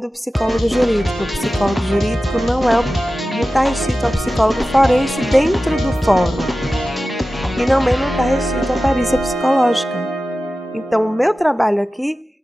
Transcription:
0.35 808-style bass F1, analog synth pad F3 G#3 D#4, horn section F4 G#4 C5 D#5, kick, closed hi-hat, tambourine
0.48 snare
0.58 kick, closed hi-hat, open hi-hat, tambourine
0.71 horn section F4 G#4 C5 D#5, snare, tambourine
0.82 distorted electric guitar F3, snare, clap, closed hi-hat, tambourine
0.96 closed hi-hat
1.05 distorted electric guitar F3, horn section F4 G#4 C5 F5, kick, closed hi-hat, open hi-hat, tambourine, low conga
1.19 distorted electric guitar D#3, tambourine
1.29 distorted electric guitar D#4, closed hi-hat, tambourine
1.43 distorted electric guitar A#3, snare, high conga
1.53 808-style bass F1, horn section F4 G#4 C5 D#5, closed hi-hat, open hi-hat, tambourine
1.67 808-style bass C2, snare, tambourine
1.77 808-style bass C2, distorted electric guitar F3, snare, clap, closed hi-hat, tambourine
1.90 horn section F4 G#4 C5 D#5
2.00 808-style bass A#1, closed hi-hat, open hi-hat, tambourine, high conga
2.14 kick, tambourine
2.24 808-style bass F1, horn section F4 G#4 C5 D#5, kick, closed hi-hat, tambourine
2.37 snare
2.48 kick, closed hi-hat, open hi-hat, tambourine
2.61 horn section F4 G#4 C5 D#5, snare, tambourine
2.71 distorted electric guitar F3, snare, clap, closed hi-hat, tambourine
2.85 snare, high conga
2.95 distorted electric guitar F3, horn section F4 G#4 C5 F5, kick, closed hi-hat, open hi-hat, tambourine, low conga
3.08 distorted electric guitar D#3, tambourine
3.18 distorted electric guitar D#4, closed hi-hat, tambourine
3.32 distorted electric guitar A#3
3.42 808-style bass F1, horn section F4 G#4 C5 D#5, snare, closed hi-hat, open hi-hat, tambourine, high conga
3.55 snare, tambourine
3.66 distorted electric guitar F3, clap, closed hi-hat, tambourine
3.79 horn section F4 G#4 C5 D#5
3.89 808-style bass C2, kick, closed hi-hat, open hi-hat, tambourine
4.03 snare, tambourine, high conga
4.13 808-style bass D#1, analog synth pad F#3 A#3, horn section D#4 F#4 A#4 D#5, kick, closed hi-hat, tambourine
4.27 snare
4.36 kick, closed hi-hat, open hi-hat, tambourine
4.49 horn section D#4 F#4 A#4 D#5, snare, tambourine
4.60 distorted electric guitar D#3, snare, clap, closed hi-hat, tambourine
4.73 closed hi-hat
4.84 distorted electric guitar D#3, horn section D#4 F#4 A#4 F5, kick, closed hi-hat, open hi-hat, tambourine, low conga
4.97 distorted electric guitar C#3, tambourine
5.07 distorted electric guitar C#4, closed hi-hat, tambourine
5.21 distorted electric guitar G#3, snare, high conga
5.31 808-style bass D#1, horn section D#4 F#4 A#4 D#5, closed hi-hat, open hi-hat, tambourine
5.44 808-style bass A#1, snare, tambourine
5.54 808-style bass A#1, distorted electric guitar D#3, snare, clap, closed hi-hat, tambourine
5.68 horn section D#4 F#4 A#4 D#5
5.78 808-style bass G#1, closed hi-hat, open hi-hat, tambourine, high conga
5.92 kick, tambourine
6.02 808-style bass D#1, horn section D#4 F#4 A#4 D#5, kick, closed hi-hat, tambourine
6.15 snare
6.26 kick, closed hi-hat, open hi-hat, tambourine
6.39 horn section D#4 F#4 A#4 D#5, snare, tambourine
6.48 distorted electric guitar D#3, snare, clap, closed hi-hat, tambourine
6.62 snare, high conga
6.72 distorted electric guitar D#3, horn section D#4 F#4 A#4 F5, kick, closed hi-hat, open hi-hat, tambourine, low conga
6.86 distorted electric guitar C#3, tambourine
6.96 distorted electric guitar C#4, closed hi-hat, tambourine
7.10 distorted electric guitar G#3
7.19 808-style bass D#1, distorted electric guitar F#3, snare, closed hi-hat, open hi-hat, tambourine, high conga
7.33 distorted electric guitar C#3, snare, tambourine
7.44 distorted electric guitar F#3, kick, clap, closed hi-hat, tambourine
7.57 horn section D#4 F#4 A#4 D#5, snare
7.67 808-style bass A#1, horn section D#4 F#4 A#4 D#5, snare, closed hi-hat, open hi-hat, tambourine
7.81 distorted electric guitar A#3, closed hi-hat, tambourine, high conga
7.91 808-style bass F1, analog synth pad F3 C4 D#4 G#4 F5, distorted electric guitar F3, horn section F4 G#4 C5 D#5, kick, crash
8.62 snare
8.75 snare
8.86 kick

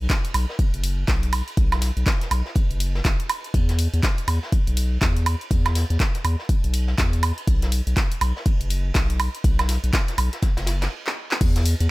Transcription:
0.00 analog synth bass B1, closed hi-hat
0.10 kick, snare, clap, closed hi-hat, ride
0.25 closed hi-hat
0.34 analog synth bass B1, open hi-hat, ride, high woodblock
0.49 snare
0.59 kick, closed hi-hat, ride
0.74 analog synth bass F#1, closed hi-hat
0.84 open hi-hat, ride
1.08 analog synth bass B1, kick, snare, clap, closed hi-hat, ride
1.23 closed hi-hat
1.33 open hi-hat, ride, high woodblock
1.47 closed hi-hat, ride
1.57 analog synth bass B1, kick, closed hi-hat, ride
1.72 snare, closed hi-hat, high woodblock
1.81 snare, open hi-hat, ride
1.97 analog synth bass B1, closed hi-hat
2.06 kick, snare, clap, closed hi-hat, ride
2.21 snare, closed hi-hat
2.31 analog synth bass B1, open hi-hat, ride, high woodblock
2.45 snare
2.55 kick, closed hi-hat, ride
2.71 analog synth bass F#1, closed hi-hat
2.80 open hi-hat, ride
2.95 snare
3.05 analog synth bass F#1, kick, snare, clap, closed hi-hat, ride
3.20 closed hi-hat
3.29 open hi-hat, ride, high woodblock
3.44 closed hi-hat, ride
3.54 analog synth bass E2, kick, closed hi-hat, ride
3.69 snare, closed hi-hat
3.79 open hi-hat, ride
3.94 analog synth bass E2, closed hi-hat, ride
4.03 kick, snare, clap, closed hi-hat, ride
4.18 closed hi-hat
4.27 analog synth bass E2, open hi-hat, ride, high woodblock
4.43 snare
4.52 kick, closed hi-hat, ride
4.67 analog synth bass B1, closed hi-hat
4.77 open hi-hat, ride
5.02 analog synth bass E2, kick, snare, clap, closed hi-hat, ride
5.17 closed hi-hat
5.26 open hi-hat, ride, high woodblock
5.41 closed hi-hat, ride
5.50 analog synth bass E2, kick, closed hi-hat, ride
5.65 snare, closed hi-hat, high woodblock
5.75 snare, open hi-hat, ride
5.90 analog synth bass E2, closed hi-hat
6.00 kick, snare, clap, closed hi-hat
6.15 snare, closed hi-hat
6.24 analog synth bass E2, open hi-hat, ride, high woodblock
6.39 snare
6.49 kick, closed hi-hat, ride
6.64 analog synth bass B1, closed hi-hat
6.73 open hi-hat, ride
6.88 snare
6.98 analog synth bass E2, kick, snare, clap, closed hi-hat, ride
7.13 closed hi-hat
7.23 open hi-hat, ride, high woodblock
7.38 closed hi-hat, ride
7.47 analog synth bass B1, kick, closed hi-hat, ride
7.62 snare, closed hi-hat
7.72 open hi-hat, ride
7.87 analog synth bass B1, closed hi-hat, ride
7.96 kick, snare, clap, closed hi-hat, ride
8.12 closed hi-hat
8.21 analog synth bass B1, open hi-hat, ride, high woodblock
8.36 snare
8.45 kick, closed hi-hat, ride
8.61 analog synth bass F#1, closed hi-hat
8.70 open hi-hat, ride
8.94 analog synth bass B1, kick, snare, clap, closed hi-hat, ride
9.10 closed hi-hat
9.19 open hi-hat, ride, high woodblock
9.34 closed hi-hat, ride
9.44 analog synth bass B1, kick, closed hi-hat, ride
9.59 snare, closed hi-hat, high woodblock
9.69 snare, open hi-hat, ride
9.84 analog synth bass B1, closed hi-hat
9.93 kick, snare, clap, closed hi-hat, ride
10.08 snare, closed hi-hat
10.18 analog synth bass B1, open hi-hat, ride, high woodblock
10.33 snare, closed hi-hat
10.42 kick, snare, closed hi-hat, ride
10.57 analog synth bass F#1, snare, closed hi-hat, ride
10.66 snare, open hi-hat, ride
10.82 snare, clap, closed hi-hat, ride
11.07 clap
11.31 clap
11.41 analog synth bass E2, kick, closed hi-hat, crash, ride
11.56 snare, closed hi-hat
11.66 open hi-hat, ride
11.80 analog synth bass E2, closed hi-hat, ride

